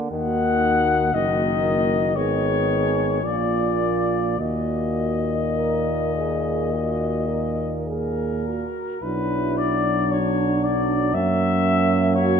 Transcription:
0.11 tuba D#2, trombone D#3, euphonium A#3, french horn section F#4, flugelhorn F#5
1.13 tuba F#1, trombone D#3, euphonium A#3, french horn section F#4, flugelhorn D#5
2.15 tuba G#1, trombone D#3, euphonium B3, french horn section G#4, flugelhorn C#5
3.22 tuba A#1, trombone A#2, euphonium A#3, french horn section F4, flugelhorn D5
4.38 tuba D#2, trombone A#2, euphonium A#3, french horn section F#4, flugelhorn D#5
5.56 french horn section A#4
6.13 french horn section G#4
6.73 french horn section F#4
7.29 french horn section A#4
7.87 french horn section G#4, flugelhorn A#4
8.47 french horn section F#4
9.02 tuba B1, trombone F#3, euphonium D4, french horn section E4, flugelhorn B4
9.57 flugelhorn D5
10.10 french horn section D4, flugelhorn C#5
10.64 flugelhorn D5
11.14 tuba F#2, euphonium A#3, french horn section C#4, flugelhorn E5
12.16 french horn section F#4, flugelhorn C#5

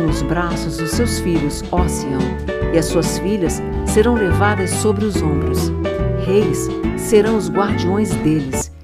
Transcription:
0.08 upright bass A1, hollow-body jazz guitar C#3 E3 A3 C#4 A4, electric slide guitar E4 C#5, brush sweep
0.50 hollow-body jazz guitar C#3 E3 A3 C#4 A4, snare, hi-hat pedal
0.79 electric slide guitar A4
0.91 upright bass E1, hollow-body jazz guitar C#3 E3 A3 C#4 A4, honky-tonk piano E3 A3 C#4 E4, electric slide guitar A4, brush sweep
1.33 hollow-body jazz guitar C#3 E3 A3 C#4 A4, honky-tonk piano E3 A3 C#4 E4, snare, hi-hat pedal
1.63 snare
1.77 upright bass D2, hollow-body jazz guitar D3 F#3 A3 D4 F#4 B4, electric slide guitar D4 A4, clarinet D4, brush sweep
2.03 honky-tonk piano A3 B3 D4 F#4
2.19 hollow-body jazz guitar D3 F#3 A3 D4 F#4 B4, snare, hi-hat pedal
2.47 electric slide guitar F#4 D5, clarinet A4, snare
2.61 upright bass A1, hollow-body jazz guitar D3 F#3 A3 D4 F#4 B4, brush sweep
2.88 honky-tonk piano A3 B3 D4 F#4, electric slide guitar D4 B4, clarinet F#4
3.03 hollow-body jazz guitar D3 F#3 A3 D4 F#4 B4, electric slide guitar D4 A4, clarinet D4, snare, hi-hat pedal
3.45 upright bass D2, hollow-body jazz guitar D3 G3 B3 D4 G4, electric slide guitar B3 G4, clarinet D4, brush sweep
3.73 honky-tonk piano G3 B3 D4 G4, kick
3.87 hollow-body jazz guitar D3 G3 B3 D4 G4, snare, hi-hat pedal
4.15 honky-tonk piano G3 B3 D4 F#4, electric slide guitar B4
4.30 upright bass G2, hollow-body jazz guitar D3 G3 B3 D4 G4, electric slide guitar G4, brush sweep
4.44 electric slide guitar F#4
4.57 electric slide guitar A4
4.71 hollow-body jazz guitar D3 G3 B3 D4 G4, electric slide guitar G4, snare, hi-hat pedal
5.00 snare
5.14 upright bass E2, hollow-body jazz guitar E3 G3 B3 F#4, electric slide guitar E4 A4, clarinet F#4, brush sweep
5.41 honky-tonk piano G3 B3 E4 F#4
5.56 hollow-body jazz guitar E3 G3 B3 F#4, snare, hi-hat pedal
5.65 clarinet E4, electric slide guitar G4
5.83 honky-tonk piano G3 B3 E4 F#4, electric slide guitar F#4 D5, clarinet G4, snare
5.98 upright bass B1, hollow-body jazz guitar E3 G3 B3 F#4, brush sweep
6.27 electric slide guitar D4 B4, clarinet G4
6.41 hollow-body jazz guitar E3 G3 B3 F#4, electric slide guitar E4 A4, clarinet F#4, snare, hi-hat pedal
6.69 snare
6.83 upright bass A1, hollow-body jazz guitar B2 E3 A3 C#4 A4, electric slide guitar A3 F#4, clarinet C#4, brush sweep
7.10 honky-tonk piano A3 B3 C#4 E4
7.25 hollow-body jazz guitar B2 E3 A3 C#4 A4, snare, hi-hat pedal
7.53 honky-tonk piano A3 B3 C#4 E4, electric slide guitar A4
7.68 upright bass G1, hollow-body jazz guitar B2 E3 A3 C#4 A4, electric slide guitar A4, brush sweep
8.10 upright bass A1, hollow-body jazz guitar B2 E3 A3 C#4 A4, snare, hi-hat pedal
8.38 snare
8.52 upright bass B1, hollow-body jazz guitar B2 F#3 A3 D4 F#4, clarinet D4, electric slide guitar D4 A4, brush sweep

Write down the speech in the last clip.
nos braços os seus filhos, ó Sião, e as suas filhas serão levadas sobre os ombros. Reis serão os guardiões deles,